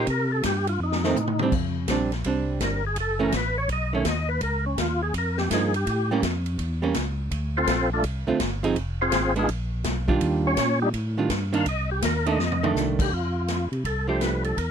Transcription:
0.07 tonewheel organ C3 A#4, kick, ride
0.32 tonewheel organ A4
0.43 tonewheel organ G2 G4, kick, snare, hi-hat pedal, ride
0.67 tonewheel organ F4, ride
0.80 tonewheel organ F2 D#4
0.92 snare
1.04 hollow-body jazz guitar D#3 A3 C4, snare
1.16 tonewheel organ A2, hi-hat pedal, mid tom
1.27 mid tom
1.39 hollow-body jazz guitar G3 C4, mid tom
1.43 hollow-body jazz guitar D4
1.52 tonewheel organ F2, kick, crash
1.88 tonewheel organ A#1, hollow-body jazz guitar G3 C4 D4, kick, snare, hi-hat pedal, ride
2.12 snare, ride
2.24 tonewheel organ C2, hollow-body jazz guitar G3 C4 D4, kick, ride
2.61 tonewheel organ G1 A#4, kick, snare, hi-hat pedal, ride
2.87 tonewheel organ G#4
2.96 tonewheel organ F#1, kick, ride
3.00 tonewheel organ A4
3.19 hollow-body jazz guitar E3 A3 C#4, tonewheel organ A#4
3.32 tonewheel organ A1, kick, snare, hi-hat pedal, ride
3.37 tonewheel organ B4
3.58 tonewheel organ C#5
3.69 tonewheel organ B1 D#5, kick, ride
3.93 hollow-body jazz guitar D#3 A3 C#4, tonewheel organ C#5
4.05 tonewheel organ D#2 D#5, kick, snare, hi-hat pedal, ride
4.29 tonewheel organ B4
4.41 tonewheel organ C#2 A#4, kick, ride
4.66 tonewheel organ C#4
4.78 tonewheel organ D#2 F4, kick, snare, hi-hat pedal, ride
5.03 tonewheel organ G#4
5.14 tonewheel organ F2, kick, ride
5.18 tonewheel organ A#4
5.38 tonewheel organ G4, snare
5.50 tonewheel organ G2 G#4, hollow-body jazz guitar F3 A#3 D#4, kick, snare, hi-hat pedal, ride
5.74 tonewheel organ G4, ride
5.86 tonewheel organ A2, kick, ride
6.11 hollow-body jazz guitar G3 A#3 C#4
6.22 tonewheel organ F2, kick, snare, hi-hat pedal, ride
6.46 ride
6.59 tonewheel organ E2, kick, ride
6.82 hollow-body jazz guitar G3 A#3 C#4
6.94 tonewheel organ C#2, kick, snare, hi-hat pedal, ride
7.31 tonewheel organ D2, kick, ride
7.57 tonewheel organ C4 F4 A4 C5
7.67 tonewheel organ A#1, kick, snare, hi-hat pedal, ride
7.93 tonewheel organ A3 D4 F4 A4
8.04 tonewheel organ C2, kick, ride
8.27 tonewheel organ C2, hollow-body jazz guitar D3 A3 C4 F4
8.40 tonewheel organ G1, kick, snare, hi-hat pedal, ride
8.63 hollow-body jazz guitar F3 C4 D#4 G#4, ride
8.76 tonewheel organ F1, kick, ride
9.01 tonewheel organ C4 F4 G#4 C5
9.12 tonewheel organ G#1, kick, snare, hi-hat pedal, ride
9.36 hollow-body jazz guitar G#3 B3 D4, tonewheel organ G#3 D#4 F4 G#4, ride
9.49 tonewheel organ A#1, kick, ride
9.84 tonewheel organ B1, kick, snare, hi-hat pedal, ride
10.08 hollow-body jazz guitar D#3 G3 D4 F4, kick
10.21 tonewheel organ D#2, kick, ride
10.47 tonewheel organ C#4 C#5
10.57 tonewheel organ A#2, kick, snare, hi-hat pedal, ride
10.82 tonewheel organ G3 D4 D#4 G4
10.94 tonewheel organ A2, kick, ride
11.18 hollow-body jazz guitar D#3 G3 D4 F4
11.30 tonewheel organ G2, kick, snare, hi-hat pedal, ride
11.53 hollow-body jazz guitar D#3 A#3 D4, tonewheel organ F5, ride
11.66 tonewheel organ C2 D#5, kick, ride
11.91 tonewheel organ G4
12.02 tonewheel organ D#2 A#4, kick, snare, hi-hat pedal, ride
12.26 hollow-body jazz guitar D#3 A3 D4, tonewheel organ D#5, ride
12.38 tonewheel organ F2, snare
12.52 mid tom
12.63 hollow-body jazz guitar D#3 A3 D4, mid tom
12.74 tonewheel organ C2, snare, hi-hat pedal
12.99 tonewheel organ G4, kick, crash
13.12 tonewheel organ F2 F4, kick
13.48 snare, hi-hat pedal, ride
13.71 tonewheel organ C3, ride
13.85 tonewheel organ C2 A4, kick, ride
14.07 hollow-body jazz guitar F3 A3 D4 G4, tonewheel organ C5
14.21 tonewheel organ B4, snare, hi-hat pedal, ride
14.44 tonewheel organ A4, ride
14.57 tonewheel organ E2 A#4, kick, ride

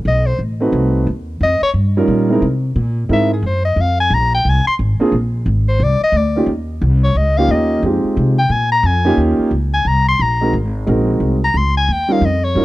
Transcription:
0.05 upright bass B1, soprano saxophone D#5
0.27 soprano saxophone C5
0.39 upright bass A1
0.60 grand piano A3 C4 D#4 F#4 B4
0.72 upright bass C2
1.07 upright bass D#2
1.41 upright bass F2, soprano saxophone D#5
1.62 soprano saxophone C#5, muted upright bass stroke
1.74 upright bass G2
1.97 grand piano G3 C#4 D#4 F4 A#4
2.08 upright bass A#2
2.30 grand piano G#3 C4 D#4 E4 A#4
2.42 upright bass C3
2.76 upright bass A#2
3.09 upright bass G#2, grand piano G#3 C4 D#4 E4 A#4, soprano saxophone E5
3.33 soprano saxophone G#4
3.42 upright bass F#2, soprano saxophone C5
3.65 soprano saxophone D#5
3.76 upright bass F2
3.81 soprano saxophone F5
4.00 soprano saxophone G#5
4.10 upright bass A#1, soprano saxophone A#5
4.34 soprano saxophone G5
4.45 upright bass C2
4.49 soprano saxophone G#5
4.67 soprano saxophone C6
4.79 upright bass G#1
4.99 grand piano A#3 C4 D4 F4 G#4, muted upright bass stroke
5.12 upright bass A#1
5.46 upright bass G#1
5.68 soprano saxophone C5
5.80 upright bass C2, soprano saxophone D5
6.00 soprano saxophone D#5, muted upright bass stroke
6.12 upright bass D2
6.17 soprano saxophone D5
6.36 grand piano A#3 C#4 D#4 F4 G4
6.46 upright bass D#2
6.82 upright bass C2
7.04 soprano saxophone C#5
7.15 upright bass C#2, soprano saxophone D#5
7.37 grand piano A#3 C#4 D#4 F4 G4, soprano saxophone F5
7.49 upright bass D#2, soprano saxophone D#5
7.82 upright bass F2, grand piano G#3 C4 D#4 F4 G4
8.04 muted upright bass stroke
8.17 upright bass C3
8.39 soprano saxophone G5
8.50 upright bass A#2, soprano saxophone G#5
8.72 soprano saxophone A#5
8.83 upright bass F2, soprano saxophone G#5
9.05 grand piano A#3 C#4 D#4 F4 G4
9.17 upright bass D#2
9.39 muted upright bass stroke
9.51 upright bass C#2
9.74 soprano saxophone G#5
9.85 upright bass C2, soprano saxophone A#5
10.08 soprano saxophone C6
10.19 upright bass A#1, soprano saxophone A#5
10.41 grand piano G#3 C4 D#4 F#4 A#4
10.53 upright bass G#1
10.87 upright bass A#1, grand piano G#3 C4 D#4 F#4 A#4
11.20 upright bass C2
11.44 soprano saxophone A#5
11.54 upright bass C#2, soprano saxophone C6
11.77 soprano saxophone G#5
11.88 upright bass D#2, soprano saxophone G5
12.08 grand piano G3 C#4 D#4 F4 A#4, soprano saxophone F5
12.21 upright bass F2, soprano saxophone D#5
12.44 soprano saxophone C#5
12.55 upright bass G2, grand piano G3 C#4 D#4 F4 A#4

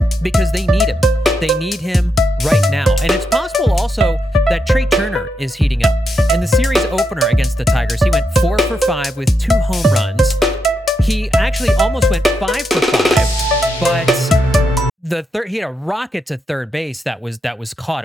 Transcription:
Already playing: synth pluck D5
0.00 808-style bass A1
0.11 closed hi-hat
0.34 808-style bass A1, synth pluck E5, closed hi-hat
0.57 closed hi-hat
0.68 808-style bass A1, synth pluck D5
0.80 synth pluck E5, closed hi-hat
0.91 808-style bass E2
1.03 808-style bass A1, synth pluck C5, closed hi-hat
1.26 synth pluck D5, snare, closed hi-hat
1.49 synth pluck C5, closed hi-hat
1.72 808-style bass C2, closed hi-hat
1.95 808-style bass A1, closed hi-hat
2.17 808-style bass G1, synth pluck E5, closed hi-hat
2.40 open hi-hat
2.52 808-style bass G2, synth pluck D5
2.63 synth pluck E5, closed hi-hat
2.86 808-style bass G1, synth pluck C5, closed hi-hat
2.98 closed hi-hat
3.09 synth pluck D5, snare, closed hi-hat
3.32 synth pluck E5, closed hi-hat
3.54 synth pluck D5, closed hi-hat
3.66 808-style bass G1
3.78 closed hi-hat
4.01 808-style bass G1, synth pluck E5
4.35 808-style bass G1, synth pluck D5
4.46 synth pluck E5
4.58 808-style bass D2
4.69 808-style bass G1, synth pluck C5
4.92 synth pluck D5, snare
5.15 synth pluck B4
5.61 808-style bass G1
5.84 808-style bass A1, synth pluck E5, closed hi-hat
6.06 open hi-hat
6.18 808-style bass A1, synth pluck D5
6.29 synth pluck E5, closed hi-hat
6.41 808-style bass A2
6.52 808-style bass A1, synth pluck C5, closed hi-hat
6.64 closed hi-hat
6.75 synth pluck D5, snare, closed hi-hat
6.98 synth pluck E5, closed hi-hat
7.21 synth pluck D5, closed hi-hat
7.33 808-style bass A1
7.44 closed hi-hat
7.67 808-style bass A1, synth pluck E5, closed hi-hat
7.90 closed hi-hat
8.01 808-style bass A1, synth pluck D5
8.13 synth pluck E5, closed hi-hat
8.24 808-style bass E2
8.36 808-style bass A1, synth pluck C5, closed hi-hat
8.58 synth pluck D5, snare, closed hi-hat
8.82 synth pluck C5, closed hi-hat
9.04 808-style bass C2, closed hi-hat
9.27 808-style bass A1, closed hi-hat
9.50 808-style bass G1, synth pluck E5, closed hi-hat
9.73 open hi-hat
9.84 808-style bass G2, synth pluck D5
9.96 synth pluck E5, closed hi-hat
10.19 808-style bass G1, synth pluck C5, closed hi-hat
10.30 closed hi-hat
10.42 synth pluck D5, snare, closed hi-hat
10.65 synth pluck E5, closed hi-hat
10.87 synth pluck D5, closed hi-hat
10.99 808-style bass G1
11.11 closed hi-hat
11.33 808-style bass G1, synth pluck E5, closed hi-hat
11.56 open hi-hat
11.68 808-style bass G1, synth pluck D5
11.79 synth pluck E5, closed hi-hat
11.91 808-style bass D2
12.02 808-style bass G1, synth pluck C5, closed hi-hat
12.14 closed hi-hat
12.25 synth pluck D5, snare, closed hi-hat
12.48 synth pluck B4, closed hi-hat
12.54 closed hi-hat
12.59 closed hi-hat
12.65 closed hi-hat
12.71 snare, closed hi-hat
12.77 snare
12.82 snare
12.88 snare
12.94 snare, closed hi-hat
12.99 snare
13.05 snare
13.11 snare
13.16 808-style bass A1, analog synth pad B2 C3 A4, synth pluck E5, synth bell A5, closed hi-hat, crash, downlifter
13.39 closed hi-hat
13.51 synth pluck D5
13.62 synth pluck E5, closed hi-hat
13.85 synth pluck C5, closed hi-hat
14.08 synth pluck D5, snare, closed hi-hat
14.31 808-style bass C2, synth pluck E5, closed hi-hat
14.54 808-style bass A1, synth pluck D5, closed hi-hat
14.77 synth bell B5, closed hi-hat

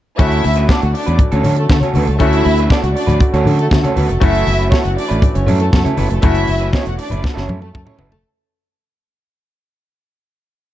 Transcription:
0.18 fingered electric bass D2, french horn section D3 A3 C#4 F#4, grand piano A3 C#4 E4 F#4, clean electric guitar A3 C#4 F#4 A4, violin section E4 E5, kick, closed hi-hat, muted conga
0.32 closed hi-hat
0.44 fingered electric bass D2, muted clean electric guitar stroke, open hi-hat, muted conga
0.56 clean electric guitar A3 C#4 F#4 B4, closed hi-hat
0.68 clean electric guitar A3 C#4 F#4 A4, violin section D4 D5, kick, snare, high conga
0.82 fingered electric bass D2, violin section F#4 F#5, muted clean electric guitar stroke, closed hi-hat
0.93 violin section D4 D5, muted clean electric guitar stroke, open hi-hat
1.06 fingered electric bass E2, clean electric guitar A3 C#4 F#4 B4, closed hi-hat
1.19 muted clean electric guitar stroke, kick, closed hi-hat, muted conga, low conga
1.32 fingered electric bass D2, clean electric guitar A3 C#4 F#4 A4, violin section C#4 C#5, closed hi-hat
1.43 fingered electric bass D3, clean electric guitar A3 C#4 F#4 A4, open hi-hat, muted conga, low conga
1.56 violin section A3 A4, muted clean electric guitar stroke, closed hi-hat
1.69 fingered electric bass D3, violin section A3 A4, muted clean electric guitar stroke, kick, snare, high conga
1.81 clean electric guitar A3 C#4 F#4 A4, violin section C#4 C#5, closed hi-hat, high conga
1.94 fingered electric bass D2, clean electric guitar A3 C#4 F#4 A4, violin section B3 B4, open hi-hat, high conga
2.07 fingered electric bass C#2, violin section A3 A4, muted clean electric guitar stroke, closed hi-hat
2.19 fingered electric bass D2, grand piano A3 C#4 E4 F#4, clean electric guitar A3 C#4 A4, violin section E4 E5, kick, closed hi-hat, muted conga
2.23 clean electric guitar F#4
2.33 closed hi-hat
2.45 fingered electric bass D2, muted clean electric guitar stroke, open hi-hat, muted conga
2.58 clean electric guitar A3 C#4 F#4 B4, closed hi-hat
2.70 clean electric guitar A3 C#4 F#4 A4, violin section D4 D5, kick, snare, high conga
2.82 fingered electric bass C#2, violin section F#4 F#5, muted clean electric guitar stroke, closed hi-hat
2.95 violin section D4 D5, muted clean electric guitar stroke, open hi-hat
3.07 fingered electric bass D2, clean electric guitar A3 C#4 F#4 B4, closed hi-hat, low conga
3.20 muted clean electric guitar stroke, kick, closed hi-hat, muted conga
3.33 fingered electric bass D2, clean electric guitar A3 C#4 F#4 A4, violin section C#4 C#5, closed hi-hat
3.45 fingered electric bass D3, clean electric guitar A3 C#4 F#4 A4, open hi-hat, muted conga, low conga
3.59 violin section A3 A4, muted clean electric guitar stroke, closed hi-hat
3.71 fingered electric bass D3, violin section A3 A4, muted clean electric guitar stroke, kick, snare, high conga
3.84 clean electric guitar A3 C#4 F#4 A4, violin section C#4 C#5, closed hi-hat, high conga
3.95 fingered electric bass D2, clean electric guitar A3 C#4 F#4 A4, violin section B3 B4, open hi-hat, high conga
4.09 fingered electric bass F1, violin section A3 A4, muted clean electric guitar stroke, closed hi-hat
4.19 fingered electric bass F#1, french horn section E3 C#4, grand piano A3 C#4 E4, clean electric guitar A3 C#4, violin section E4 E5, kick, closed hi-hat, muted conga
4.23 clean electric guitar E4 A4, grand piano F#4
4.35 closed hi-hat
4.46 fingered electric bass F#1, muted clean electric guitar stroke, open hi-hat, muted conga
4.59 clean electric guitar A3 C#4 E4 B4, closed hi-hat
4.70 clean electric guitar A3 C#4 E4 A4, violin section C#4 C#5, kick, snare, high conga
4.83 fingered electric bass F#1, violin section F#4 F#5, muted clean electric guitar stroke, closed hi-hat
4.97 violin section D4 D5, muted clean electric guitar stroke, open hi-hat
5.08 fingered electric bass A1, clean electric guitar A3 C#4 E4 B4, closed hi-hat
5.22 kick, closed hi-hat, muted conga, low conga
5.33 fingered electric bass F#1, violin section C#4 C#5, muted clean electric guitar stroke, closed hi-hat
5.46 fingered electric bass F#2, clean electric guitar A3 C#4 E4 A4, open hi-hat, muted conga, low conga
5.59 violin section A3 A4, muted clean electric guitar stroke, closed hi-hat
5.72 fingered electric bass F#2, violin section A3 A4, muted clean electric guitar stroke, kick, snare, high conga
5.85 clean electric guitar A3 C#4 E4 A4, violin section C#4 C#5, closed hi-hat, high conga
5.96 fingered electric bass F#1, clean electric guitar A3 C#4 E4 A4, violin section B3 B4, open hi-hat, high conga
6.09 fingered electric bass F1, violin section A3 A4, muted clean electric guitar stroke, closed hi-hat
6.22 fingered electric bass F#1, clean electric guitar A3 C#4 E4 A4, grand piano A3 C#4 E4 F#4, violin section E4 E5, kick, closed hi-hat, muted conga
6.35 closed hi-hat
6.47 fingered electric bass F#1, muted clean electric guitar stroke, open hi-hat, muted conga
6.59 clean electric guitar A3 C#4 E4 B4, closed hi-hat
6.72 clean electric guitar A3 C#4 E4 A4, violin section C#4 C#5, kick, snare, high conga
6.86 fingered electric bass E1, violin section F#4 F#5, muted clean electric guitar stroke, closed hi-hat
6.98 violin section D4 D5, muted clean electric guitar stroke, open hi-hat
7.10 fingered electric bass F#1, clean electric guitar A3 C#4 E4 B4, closed hi-hat, low conga
7.23 muted clean electric guitar stroke, kick, snare, muted conga
7.34 fingered electric bass F#1, clean electric guitar A3 C#4 E4 A4, violin section C#4 C#5, snare
7.47 fingered electric bass F#2, clean electric guitar A3 C#4 E4 A4, high tom, muted conga, low conga
7.61 violin section A3 A4, muted clean electric guitar stroke, high tom
7.73 fingered electric bass F#2, violin section A3 A4, muted clean electric guitar stroke, kick, mid tom, high conga
7.86 clean electric guitar A3 C#4 E4 A4, violin section C#4 C#5, mid tom
7.97 clean electric guitar A3 C#4 E4 A4, violin section B3 B4, floor tom, high conga
8.01 fingered electric bass F#1
8.11 fingered electric bass F1, violin section A3 A4, muted clean electric guitar stroke, floor tom

